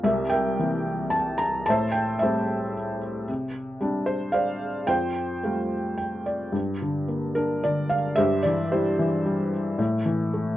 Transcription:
felt piano
0.04 C2 G4 A#4 E5
0.30 A#4 E5 G5
0.59 E3 A#3 C4
1.10 A5
1.38 A#5
1.66 A2 A5
1.70 C5 E5
1.91 G5
2.19 G3 A3 C4 G4 C5 E5
3.28 C3
3.81 G3 C4 D4
4.06 C5
4.32 C5 D5 F5
4.87 F2 C5 G5
5.43 G3 A3 F4
5.98 G5
6.26 D5
6.53 G2
6.82 D3
7.08 A#3
7.35 D4 A#4
7.64 D3 D5
7.90 F5
8.16 G2 G4 C5 E5
8.43 E3 D5
8.72 G3 E4 G4 C5
8.99 E3
9.25 G3
9.79 A2
10.06 E3
10.34 A3

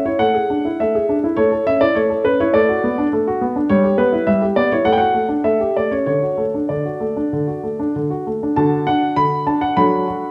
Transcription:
grand piano
0.06 E4 C#5
0.19 A3 F#5
0.34 G#4
0.50 D4
0.65 E4
0.80 A3 E5
0.95 G#4
1.09 D4
1.24 E4
1.37 A3 C#5
1.52 A4
1.67 C#4 E5
1.81 E4 D5
1.95 A3 C#5
2.10 A4
2.25 C#4 B4
2.40 E4 C#5
2.54 A3 D5
2.69 F#4
2.84 B3
2.98 D4
3.13 A3
3.27 F#4
3.41 B3
3.56 D4
3.69 G3 C#5
3.84 G4
3.98 B3 B4
4.13 E4
4.27 G3 E5
4.42 G4
4.56 B3 D5
4.72 E4 C#5
4.85 A3 F#5
4.92 G5
4.98 F#4 F#5
5.14 A3
5.29 D4
5.44 A3 E5
5.60 G4
5.77 A3 D5
5.91 C#4 C#5
6.06 D3 C#5
6.22 F#4
6.38 A3
6.54 D4
6.69 D3 D5
6.86 F#4
7.00 A3
7.17 D4
7.33 D3
7.47 F#4
7.64 A3
7.79 D4
7.96 D3
8.10 F#4
8.27 A3
8.43 D4
8.56 D3 D4 F#4 A5
8.87 D4 F#5
9.16 D3 B5
9.47 D4 A5
9.61 F#5
9.77 F#3 D4 A4 B5
10.08 F#4

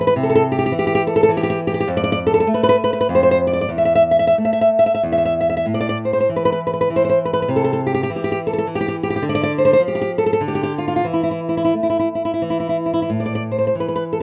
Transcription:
nylon-string guitar
Already playing: E3
0.01 B4
0.07 B4
0.16 C3
0.23 A4
0.30 A4
0.35 A4
0.52 G4
0.59 G4
0.66 G4
0.72 E3
0.79 G4
0.87 G4
0.95 G4
1.07 A4
1.16 A4
1.23 A4
1.29 E3
1.37 G4
1.43 G4
1.50 G4
1.67 G4
1.74 G4
1.80 G4
1.88 F2
1.97 D5
2.04 D5
2.12 D5
2.27 A4
2.34 A4
2.40 A4
2.47 A3
2.54 B4
2.63 B4
2.69 B4
2.84 B4
2.93 B4
3.01 B4
3.09 F2
3.15 C5
3.23 C5
3.31 C5
3.47 D5
3.53 D5
3.61 D5
3.69 E2
3.78 E5
3.85 E5
3.95 E5
4.11 E5
4.19 E5
4.27 E5
4.38 A3
4.45 E5
4.53 E5
4.61 E5
4.79 E5
4.86 E5
4.95 E5
5.03 E2
5.12 E5
5.18 E5
5.25 E5
5.41 E5
5.50 E5
5.57 E5
5.66 A2
5.74 D5
5.81 D5
5.89 D5
6.05 C5
6.13 C5
6.20 C5
6.29 E3
6.36 B4
6.45 B4
6.52 B4
6.67 B4
6.74 B4
6.81 B4
6.90 E3
6.96 C5
7.05 C5
7.09 C5
7.25 B4
7.33 B4
7.42 B4
7.48 C3
7.56 A4
7.64 A4
7.73 A4
7.87 G4
7.94 G4
8.03 G4
8.10 E3
8.16 G4
8.24 G4
8.32 G4
8.47 A4
8.53 A4
8.58 A4
8.67 E3
8.75 G4
8.81 G4
8.88 G4
9.03 G4
9.10 G4
9.16 G4
9.22 D3
9.29 D5
9.35 D5
9.43 D5
9.58 C5
9.65 C5
9.73 C5
9.79 F3
9.88 G4
9.95 G4
10.01 G4
10.18 A4
10.26 A4
10.33 A4
10.41 D3
10.48 G4
10.55 G4
10.63 G4
10.78 F4
10.88 F4
10.96 F4
11.04 E3
11.13 E4
11.23 E4
11.31 E4
11.49 E4
11.57 E4
11.65 E4
11.74 A3
11.83 E4
11.90 E4
11.99 E4
12.15 E4
12.25 E4
12.34 E4
12.42 E3
12.50 E4
12.60 E4
12.69 E4
12.86 E4
12.94 E4
13.02 E4
13.10 A2
13.20 D5
13.26 D5
13.35 D5
13.52 C5
13.58 C5
13.67 C5
13.75 E3
13.80 B4
13.88 B4
13.96 B4
14.13 A4

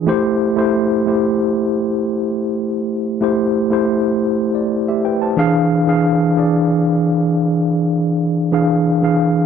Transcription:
tine electric piano
0.06 A3 E4 G4 C5
0.56 A3 E4 G4 C5
1.06 A3 E4 G4 C5
3.21 A3 E4 G4 C5
3.70 A3 E4 G4 C5
4.55 D5
4.88 G4 E5
5.05 B4 G5
5.22 C5 A5
5.37 E3 D4 G#4 F5
5.87 E3 D4 G#4 F5
6.36 E3 D4 G#4 D5
8.52 E3 D4 G#4 F5
9.02 E3 D4 G#4 F5

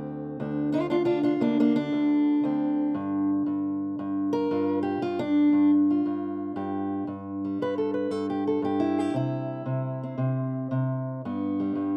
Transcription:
steel-string acoustic guitar
Already playing: D2 A3 C4
0.40 D2 D4
0.72 D4 F4
0.90 D2 D4 F4
1.05 D4 F4
1.23 D4 F4
1.40 D2 A#3 D4
1.60 A#3 D4
1.76 D3 D4
1.92 D2
2.43 D2 C4
2.94 G2
3.46 G2
3.99 G2
4.33 A#4
4.51 G2 F4
4.83 G4
5.01 G2 F4
5.19 D4
5.53 G2
5.91 F4
6.06 G2
6.56 G2 G4
7.07 G2
7.45 G3
7.62 G2 B4
7.78 A4
7.94 B4
8.11 G2 A4
8.30 G4
8.47 A4
8.62 G2 G4
8.80 E4
8.98 G4
9.14 C3 E4
9.66 C3
10.03 C4
10.18 C3
10.71 C3
11.25 G2 B3
11.60 G3
11.75 G2

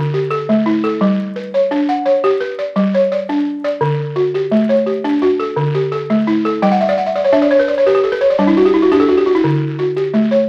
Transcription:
balafon
Already playing: D3 F#4
0.14 G4
0.31 A4
0.49 A3
0.66 E4
0.84 A4
1.01 G3
1.36 B4
1.54 C#5
1.71 D4
1.89 F#5
2.06 C#5
2.24 G4
2.41 B4
2.59 D5
2.76 G3
2.94 C#5
3.12 D5
3.29 D4
3.64 D5
3.81 D3
4.16 F#4
4.34 G4
4.51 A3
4.69 C#5
4.86 G4
5.04 D4
5.22 F#4
5.40 A4
5.56 D3
5.75 G4
5.92 A4
6.10 A3
6.27 E4
6.45 A4
6.62 G3 G5
6.72 F#5
6.81 E5
6.89 D5
6.98 F#5
7.06 E5
7.16 D5
7.24 C#5
7.33 D4 E5
7.42 D5
7.51 C#5
7.59 B4
7.68 D5
7.78 C#5
7.86 G4 B4
7.95 G4
8.04 A4
8.12 B4
8.21 C#5
8.30 D5
8.38 G3 D4
8.47 E4
8.57 F#4
8.65 G4
8.74 E4
8.82 F#4
8.91 D4 G4
9.00 A4
9.08 F#4
9.18 G4
9.26 F#4
9.35 E4
9.44 D3
9.79 F#4
9.96 G4
10.13 A3
10.31 C#5

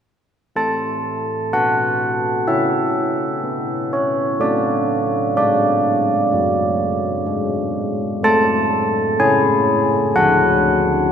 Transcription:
church bells
0.56 A3 E4 A5
1.53 B3 F#5
2.48 C#4 E5
3.44 B3
3.93 C#5
4.40 A3 F#4 D5
5.37 G#3 D5
6.33 F#3
7.26 G#3
8.23 A3 A4 A5
9.19 C#4 G#5
10.15 D3 A4 F#5

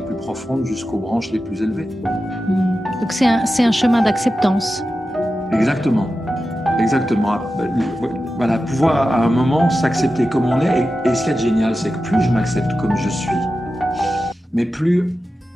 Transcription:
felt piano
Already playing: A1 G3 C4 E4 C5 D5 E5
0.12 G4
0.52 E4
0.91 G4
1.30 E4
1.70 G3
2.03 A1 F#5
2.49 F#3
2.85 B3 A5
3.24 D#4 G5
3.65 F#4
3.82 F#5
4.00 B4 G5
4.38 F#4 F#5
4.79 D#4
5.14 F#3 D#5
5.52 E5
5.56 G1
5.95 E3
6.27 B3 F#5
6.66 E4 G5
7.04 B3
7.40 B4
7.77 E4
8.12 B3
8.49 E3
8.82 A1 E5
9.25 E3
9.59 C4 G5
9.95 F#4 F#5
10.36 E4
10.51 E5
10.69 C5 F#5
11.06 E5
11.10 E4
11.45 F#4
11.82 E3
12.13 B1 F#5
12.56 D#3
12.90 B3 A5
13.28 F#4 G5
13.66 D#4
13.81 F#5
13.99 B4 G5

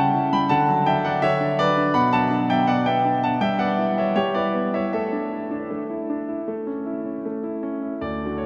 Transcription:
grand piano
Already playing: C#3 C#4 A5
0.00 F#5
0.14 E4
0.32 G3 G5 B5
0.49 D3 F#5 A5
0.67 F#3
0.86 D4 E5 G5
1.05 F#3 D5 F#5
1.22 D3 C#5 E5
1.40 D4
1.59 F#3 B4 D5
1.77 D4
1.94 B2 F#5 B5
2.13 F#3 F#5 A5
2.31 D4
2.49 F#3 E5 G5
2.67 B2 D5 F#5
2.86 B3 E5 G5
3.05 D4
3.23 F#3 F#5 A5
3.41 G3 E5 G5
3.59 B3 D5 F#5
3.78 E4
3.97 B3 C#5 E5
4.16 G3 G4 C#5
4.34 E4 B4 D5
4.54 B3
4.73 E4 C#5 E5
4.93 A3 A4 E5
5.13 D4
5.32 E4
5.51 D4
5.70 A3
5.90 E4
6.10 D4
6.28 E4
6.48 A3
6.67 C#4
6.86 E4
7.05 C#4
7.25 A3
7.43 E4
7.63 C#4
7.82 E4
8.01 D2 D5
8.26 A3 D4 F#4
8.38 C#5

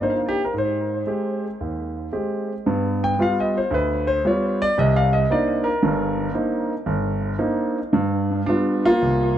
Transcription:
grand piano
0.00 A#3 C4 D4 D#4 C5
0.15 D#4
0.29 G4
0.45 A#4
0.54 G#2
0.58 C5
1.07 G#3 C4 G4
1.61 D#2
2.13 G#3 C4 G4
2.66 G2 B3
3.04 G5
3.19 G3 B3 F4 F5
3.40 D#5
3.57 C5
3.71 D2 B4
4.07 C5
4.25 G3 B3 F4 C#5
4.62 D5
4.78 C2 C3 D#5
4.96 F5
5.13 D#5
5.30 A#3 C4 D4 D#4 D5
5.64 A#4
5.83 G1 G2
6.34 A#3 C4 D4 D#4
6.86 G1
7.39 A#3 C4 D4 D#4
7.93 G2
8.46 G3 B3 D4 F4
8.85 A#3 F4
9.02 C2 C3

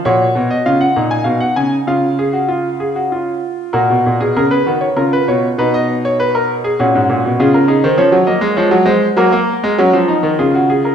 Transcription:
grand piano
0.05 A#2 F#4 C#5
0.35 B2
0.50 D#5
0.66 C#3 F4 F5
0.81 F#5
0.96 A#2 D#4
1.11 G#5
1.24 B2 F5
1.40 F#5
1.56 C#3 G#5
1.87 C#3 F4 F5
2.19 G#4
2.33 F#4
2.48 F4
2.80 G#4
2.96 F#4
3.12 F4
3.73 A#2 F#4 A#4
3.90 B2
4.06 A#2
4.20 B2 G#4
4.36 C#3 G#4 A#4
4.51 B4
4.66 D#3 F#4
4.81 C#5
4.96 C#3 F4 A#4
5.13 B4
5.28 B2 C#5
5.58 B2 D#4 B4
5.74 D#5
6.05 C#5
6.20 B4
6.35 A#4
6.64 G#4
6.79 A#2 C#4 F#4
6.95 G#2
7.10 A#2
7.26 B2
7.40 C#3 F4 G#4
7.54 A#4
7.68 D#4 G#4
7.84 D#3 C5
7.98 F3 C#4 C#5
8.12 F#3
8.27 A#3 D#5
8.41 G#3
8.57 F3 G#3 C#5
8.71 F#3
8.86 G#3 C5
9.17 F#3 A#3 A#4
9.32 A#3
9.64 G#3
9.78 F#3 C#4
9.93 F3
10.08 D#4
10.23 D#3
10.39 C#3 F4 G#4
10.55 F#4
10.70 G#4
10.85 A#4

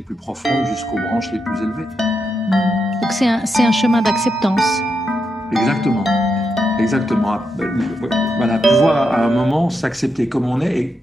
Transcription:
handbells
0.45 D4 A4 F5
0.97 C4
1.46 A#3
1.99 A3 E5
2.52 G3 F5
3.03 A#3 G5
3.55 A3 A5
4.05 A#3 A#5
4.57 C4 A4 A5
5.08 A#3
5.55 A3 G5
6.06 G3 F5
6.57 A3 E5
7.10 A#3
7.62 C4
8.11 A3 E5
8.64 A#3 G4 D5
9.13 C4

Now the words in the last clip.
plus profondes jusqu'aux branches les plus élevées. Hmm. Donc c'est un, un chemin d'acceptance. Exactement. Exactement. Ah, ben, voilà, pouvoir à un moment s'accepter comme on est.